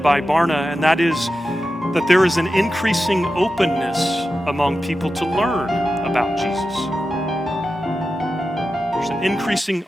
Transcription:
\new Staff \with { instrumentName = "Grand piano" } { \time 3/4 \key f \minor \tempo 4 = 168 << { c''2. | c'''8 bes''8 aes''8 des'''8 c'''8 bes''8 | a''8 c'''8 bes''8 a''8 a''8 bes''8 | c'''8 bes''8 f''8 g''8 f''4~ |
f''2~ f''8 g''8 | aes''8 g''8 f''8 aes''8 g''8 f''8 | g''8 bes''8 c'''8 bes''8 aes''8 g''8 | a''8 ges''8 f''8 a''8 ges''8 f''8 |
g''8 f''8 bes''8 aes''8 g''8 f''8 | } \\ { c,4 <f c' aes'>4 <f c' aes'>4 | bes,4 <f des' aes'>4 <f des' aes'>4 | f,4 <f ees' c''>4 <f ees' c''>4 | bes,,4 <f des' bes'>4 <f des' bes'>4 |
f,4 <f des' bes'>4 <f des' bes'>4 | b,,4 <f d' g'>4 <f d' g'>4 | c,4 <ees c' g'>4 <ees c' g'>4 | a,,4 <ees c' f'>4 <ees c' f'>4 |
bes,,4 <des bes f'>4 <des bes f'>4 | } >> }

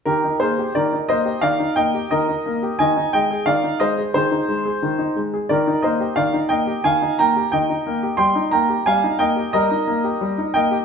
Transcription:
\new Staff \with { instrumentName = "Grand piano" } { \time 4/4 \key ees \major \tempo 4 = 89 << { <g' bes'>8 <aes' c''>8 <bes' d''>8 <c'' ees''>8 <d'' f''>8 <ees'' g''>8 <bes' ees''>4 | <ees'' aes''>8 <ees'' g''>8 <d'' f''>8 <c'' ees''>8 <aes' c''>4. r8 | <bes' d''>8 <c'' ees''>8 <d'' f''>8 <ees'' g''>8 <f'' aes''>8 <g'' bes''>8 <ees'' g''>4 | <g'' c'''>8 <g'' bes''>8 <f'' aes''>8 <ees'' g''>8 <bes' ees''>4. <ees'' g''>8 | } \\ { ees16 ees'16 bes16 g'16 ees16 ees'16 bes16 g'16 ees16 ees'16 bes16 g'16 ees16 ees'16 bes16 g'16 | ees16 ees'16 aes16 aes'16 ees16 ees'16 aes16 aes'16 ees16 ees'16 aes16 aes'16 ees16 ees'16 aes16 aes'16 | ees16 ees'16 bes16 g'16 ees16 ees'16 bes16 g'16 ees16 ees'16 bes16 g'16 ees16 ees'16 bes16 g'16 | g16 ees'16 bes16 g'16 g16 ees'16 bes16 g'16 g16 ees'16 bes16 g'16 g16 ees'16 bes16 g'16 | } >> }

